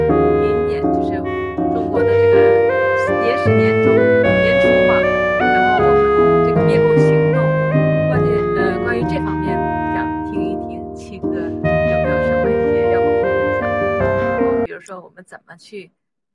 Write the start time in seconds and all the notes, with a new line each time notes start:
Already playing: D#2 A#4
0.08 F3 C#4 D#4 F#4 G#4
0.82 F3 C#4 D#4 F#4
1.22 F#4
1.57 F3 C#4 D#4 F#4
1.94 G2 A#4
2.32 G3 D4 F4 G4
2.69 C5
3.07 G3 D4 F4 G4 D5
3.45 A2 A4
3.85 G3 C4 E4 A4
3.97 B4
4.23 B1 C#5
4.64 F#3 B3 D4 A4
5.03 D5
5.40 F#3 B3 D4 A4 F#5
5.78 C#2 G#4
6.17 E3 B3 E4 G#4
6.56 G#1 A#4
6.96 D#3 C4 D4 G4
7.33 C5
7.72 D#3 C4 D4 G4 D#5
8.14 A#1 G#4
8.57 F#3 A#3 D4 F#4
8.70 F#4
9.01 D#2 D#4
9.46 G3 A#3 D#4 F4
10.35 G3 A#3 D#4 F4
11.23 G3 A#3 D#4 F4
11.63 D#2 D#5
11.85 A#3
12.04 D4 C5
12.25 A#3
12.44 G3 A#4
12.64 D4
12.84 F4
13.02 D4
13.23 G3 C5
13.41 D4
13.61 A#3 D5
13.81 G3
14.00 C2 C5
14.21 A#3
14.38 C4 A#4
14.58 A#3